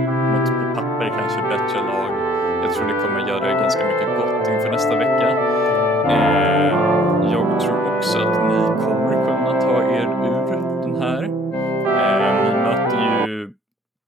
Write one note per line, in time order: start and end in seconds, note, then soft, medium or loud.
0.07 0.40 C3 medium
0.07 0.74 E4 loud
0.07 0.74 G4 medium
0.41 0.74 B2 medium
0.75 1.10 D3 medium
0.75 1.06 F4 medium
0.75 2.10 A4 medium
1.08 1.43 A2 medium
1.08 1.42 F4 medium
1.42 2.08 B2 medium
1.42 1.75 G4 medium
1.75 2.08 F4 medium
2.08 2.41 E2 medium
2.08 2.74 G4 medium
2.08 2.77 A4 medium
2.41 2.74 F2 medium
2.75 3.10 G2 medium
2.75 3.25 G4 medium
2.75 3.24 B4 medium
3.08 3.43 B2 medium
3.41 3.73 C3 medium
3.41 4.70 A4 medium
3.41 3.73 E5 medium
3.74 4.06 E3 medium
3.74 4.06 C5 medium
4.07 4.41 B2 medium
4.07 4.39 D5 medium
4.39 4.72 A2 medium
4.39 4.73 C5 medium
4.72 5.07 D3 medium
4.72 6.02 A4 medium
4.72 5.39 E5 loud
5.05 5.38 C3 medium
5.38 5.73 B2 medium
5.38 6.04 D5 loud
5.71 6.04 A2 medium
6.04 6.37 F2 loud
6.04 6.67 D3 loud
6.04 6.70 A4 medium
6.04 6.72 F5 medium
6.37 6.70 G2 medium
6.71 7.06 A2 loud
6.71 7.37 F3 medium
6.71 7.14 F4 medium
6.71 7.15 D5 medium
7.05 7.38 G2 medium
7.38 7.81 B2 medium
7.38 8.05 G3 medium
7.38 7.69 E4 medium
7.38 8.71 B4 medium
7.72 8.05 D4 medium
8.05 8.77 A2 medium
8.05 8.42 F3 medium
8.05 8.74 D4 medium
8.40 8.75 E3 medium
8.75 11.18 C3 medium
8.75 9.12 A3 medium
8.75 11.14 E4 medium
8.75 11.14 C5 medium
9.10 10.14 G3 medium
10.14 10.48 G3 medium
10.49 10.83 F3 medium
10.84 11.17 E3 medium
11.18 11.51 E3 medium
11.52 11.87 C3 medium
11.52 12.82 G3 medium
11.52 11.83 C5 medium
11.85 12.18 B2 medium
11.85 12.17 G4 loud
11.85 12.20 E5 medium
12.19 12.52 C3 medium
12.19 12.52 A4 loud
12.19 12.87 F5 medium
12.52 12.85 C3 medium
12.52 12.87 G4 medium
12.86 13.18 B2 medium
12.86 13.26 G3 medium
12.86 13.26 B4 loud
12.86 13.19 G5 medium
13.19 13.26 D3 medium
13.19 13.26 B4 medium